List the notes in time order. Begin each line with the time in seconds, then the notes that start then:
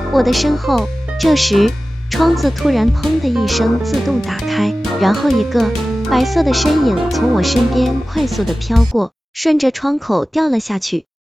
Already playing: F1 G3 C4 D#4 F4 A4 D5
0.32 A1, kick, snare, hi-hat pedal, ride
0.64 C5
0.78 C2, kick, ride
1.08 D#5
1.22 D2 C5, kick, snare, hi-hat pedal, ride
1.38 snare
1.53 A#3 C4 D4 F4 A4, snare, ride
1.68 A#1, kick, ride
2.13 C2 A#3 C4 D4 F4 A4, kick, snare, hi-hat pedal, ride
2.28 snare
2.43 snare, ride
2.58 D2 D4 D5, kick, snare, ride
2.88 kick
3.03 E2, kick, snare, hi-hat pedal, ride
3.35 C4 C5
3.48 D#2 A#3 C#4 D#4 F4 G4 A#4, kick, ride
3.80 A3 A4
3.93 F2 G3 G4, kick, snare, hi-hat pedal, ride
4.23 F2, ride
4.39 A2 D#4 D#5, kick, ride
4.84 G2 A#3 C#4 D#4 F4 A#4, kick, snare, hi-hat pedal, ride
5.14 G2 C#4 C#5, snare, ride
5.29 F2 C4 C5, kick, ride
5.45 E2
5.60 C2 A#3 A#4, ride
5.75 D2 A3 A4, kick, snare, hi-hat pedal, ride
5.90 C2
6.05 A1 A3 C4 E4 F4 G4, ride
6.20 C2 G4 G5, kick, ride
6.51 A3 C4 E4 F4 G4
6.65 E2, kick, snare, hi-hat pedal, ride
6.81 C2
6.96 A1 F4 F5, snare
7.11 D#2 A#3 C4 D#4 F4 G4 D#5, kick, ride
7.43 C#4 C#5
7.56 C2 C4 C5, kick, snare, hi-hat pedal, ride
7.86 ride
8.02 F1
8.16 snare
8.31 snare
8.46 A1, snare, hi-hat pedal
8.76 kick, crash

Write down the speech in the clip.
我的身后，这时窗子突然砰的一声自动打开，然后一个白色的身影从我身边快速的飘过，顺着窗口掉了下去。